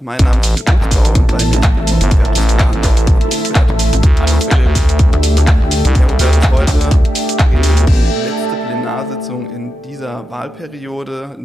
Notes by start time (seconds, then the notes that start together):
0.19 A1 A3 E4 A4 C5 E5, kick, closed hi-hat, shaker
0.33 closed hi-hat
0.38 E5
0.43 open hi-hat, shaker
0.57 closed hi-hat, shaker
0.62 A5
0.67 kick, clap, closed hi-hat, shaker
0.81 A1, clap
0.91 kick, open hi-hat, shaker
1.05 closed hi-hat, shaker
1.15 kick, closed hi-hat, shaker
1.29 A1, closed hi-hat
1.39 open hi-hat, shaker
1.53 closed hi-hat, shaker
1.63 kick, clap, closed hi-hat, shaker
1.77 A1
1.87 open hi-hat, shaker
2.01 G1, closed hi-hat, shaker
2.11 kick, closed hi-hat, shaker
2.25 closed hi-hat
2.35 A1, open hi-hat, shaker
2.49 closed hi-hat, shaker
2.59 kick, clap, closed hi-hat, shaker
2.73 A1, closed hi-hat
2.83 kick, clap, open hi-hat, shaker
2.97 closed hi-hat, shaker
3.07 kick, closed hi-hat, shaker
3.21 closed hi-hat
3.31 open hi-hat, shaker
3.45 closed hi-hat, shaker
3.55 kick, clap, closed hi-hat, shaker
3.69 A1
3.79 open hi-hat, shaker
3.93 A1, closed hi-hat, shaker
4.03 D2 D4 G4 D5 G5, kick, closed hi-hat, shaker
4.17 closed hi-hat
4.27 open hi-hat, shaker
4.41 closed hi-hat, shaker
4.51 kick, clap, closed hi-hat, shaker
4.65 D2, clap
4.75 kick, open hi-hat, shaker
4.89 closed hi-hat, shaker
4.99 kick, closed hi-hat, shaker
5.13 D2, closed hi-hat
5.23 open hi-hat, shaker
5.37 closed hi-hat, shaker
5.47 kick, clap, closed hi-hat, shaker
5.61 D2
5.71 open hi-hat, shaker
5.85 C2, closed hi-hat, shaker
5.95 kick, closed hi-hat, shaker
6.09 closed hi-hat
6.19 D2, open hi-hat, shaker
6.33 closed hi-hat, shaker
6.43 kick, clap, closed hi-hat, shaker
6.57 D2, closed hi-hat
6.67 D2, kick, clap, open hi-hat, shaker
6.81 closed hi-hat, shaker
6.91 kick, closed hi-hat, shaker
7.05 closed hi-hat
7.15 open hi-hat, shaker
7.29 closed hi-hat, shaker
7.39 kick, clap, closed hi-hat, shaker
7.53 D2
7.63 open hi-hat, shaker
7.77 closed hi-hat, shaker
7.87 A1 A4, kick, crash
7.95 E5
8.03 A5